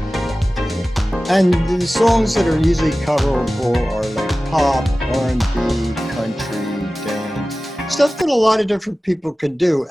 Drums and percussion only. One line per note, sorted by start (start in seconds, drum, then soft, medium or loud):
0.14 open hi-hat medium
0.14 high conga medium
0.29 closed hi-hat soft
0.42 kick loud
0.42 closed hi-hat medium
0.70 open hi-hat loud
0.70 high conga medium
0.84 kick medium
0.84 closed hi-hat soft
0.97 kick loud
0.97 clap loud
0.97 closed hi-hat medium
1.13 high conga medium
1.25 open hi-hat medium
1.40 closed hi-hat soft
1.53 kick loud
1.53 closed hi-hat medium
1.53 high conga medium
1.68 closed hi-hat soft
1.81 open hi-hat loud
1.81 low conga medium
1.96 closed hi-hat medium
1.96 high conga medium
2.08 kick loud
2.08 clap loud
2.08 closed hi-hat medium
2.36 open hi-hat medium
2.36 high conga medium
2.51 closed hi-hat medium
2.64 kick loud
2.64 closed hi-hat medium
2.91 open hi-hat medium
2.91 high conga medium
3.07 closed hi-hat medium
3.19 kick loud
3.19 clap loud
3.19 closed hi-hat medium
3.34 high conga medium
3.47 open hi-hat medium
3.47 low conga medium
3.63 closed hi-hat medium
3.74 kick loud
3.74 closed hi-hat medium
3.74 high conga medium
3.90 closed hi-hat soft
4.02 open hi-hat loud
4.02 low conga medium
4.17 closed hi-hat medium
4.17 high conga medium
4.30 kick loud
4.30 clap loud
4.30 closed hi-hat medium
4.46 closed hi-hat soft
4.58 open hi-hat medium
4.58 high conga medium
4.73 closed hi-hat medium
4.86 kick loud
4.86 closed hi-hat medium
5.14 open hi-hat loud
5.14 high conga medium
5.29 kick medium
5.29 closed hi-hat medium
5.41 kick loud
5.41 clap loud
5.41 closed hi-hat medium
5.57 high conga medium
5.69 open hi-hat medium
5.84 closed hi-hat medium
5.97 closed hi-hat medium
5.97 crash medium
5.97 tambourine medium
5.97 high conga medium
6.12 closed hi-hat soft
6.12 tambourine soft
6.12 low conga medium
6.39 closed hi-hat soft
6.39 tambourine medium
6.39 high conga soft
6.39 low conga medium
6.53 closed hi-hat medium
6.53 tambourine medium
6.68 tambourine soft
6.81 high conga medium
6.95 closed hi-hat soft
6.95 tambourine medium
7.08 closed hi-hat medium
7.08 tambourine medium
7.23 tambourine soft
7.35 high conga medium
7.35 low conga medium
7.51 closed hi-hat soft
7.51 tambourine medium
7.63 closed hi-hat medium
7.63 tambourine medium
7.79 tambourine soft
7.79 high conga medium
8.07 closed hi-hat soft
8.07 tambourine medium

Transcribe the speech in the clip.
uh, And the songs that are usually coverable are like pop, R&B, country, dance, stuff that a lot of different people can do.